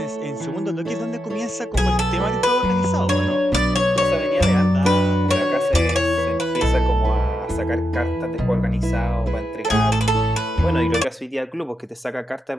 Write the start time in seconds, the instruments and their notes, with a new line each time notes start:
Already playing: steel-string acoustic guitar A3 E4 A4 C#5
0.40 steel-string acoustic guitar E3
0.85 steel-string acoustic guitar E4 A4 C#5
1.30 steel-string acoustic guitar E4 A4 C#5
1.74 upright bass B1, steel-string acoustic guitar B3, bouzouki G#4
1.99 bouzouki A4
2.19 steel-string acoustic guitar F#4 B4 D5
2.43 bouzouki B4
2.63 upright bass F#2, steel-string acoustic guitar F#3
3.08 steel-string acoustic guitar D4 F#4 B4, bouzouki C#5
3.52 upright bass B1, steel-string acoustic guitar B3, bouzouki D5
3.76 bouzouki C#5
3.96 steel-string acoustic guitar D4 F#4 B4, bouzouki C#5
4.40 upright bass F#2, steel-string acoustic guitar F#3, bouzouki D5
4.85 steel-string acoustic guitar D4 F#4 B4, bouzouki B4
5.28 steel-string acoustic guitar F#4 B4 F#5, bouzouki C#5
5.73 upright bass E2, steel-string acoustic guitar E3, bouzouki D5
5.89 bouzouki D5
5.96 bouzouki C#5
6.17 steel-string acoustic guitar E4 B4
6.40 bouzouki B4
6.55 bouzouki B4
6.61 upright bass B1, steel-string acoustic guitar B2, bouzouki A4
7.04 steel-string acoustic guitar E4 B4
7.49 upright bass E2, steel-string acoustic guitar E3
7.93 steel-string acoustic guitar E4 B4
8.38 upright bass B1, steel-string acoustic guitar B2
8.83 steel-string acoustic guitar E4 B4
9.26 steel-string acoustic guitar E4 G#4 B4
9.65 bouzouki A4
9.70 upright bass A1, steel-string acoustic guitar A3, bouzouki G#4
9.92 bouzouki A4
10.01 bouzouki B4
10.08 bouzouki A4
10.14 steel-string acoustic guitar E4 A4 C#5
10.36 bouzouki B4
10.58 upright bass E2, steel-string acoustic guitar E3
10.94 bouzouki D5
11.01 steel-string acoustic guitar E4, bouzouki C#5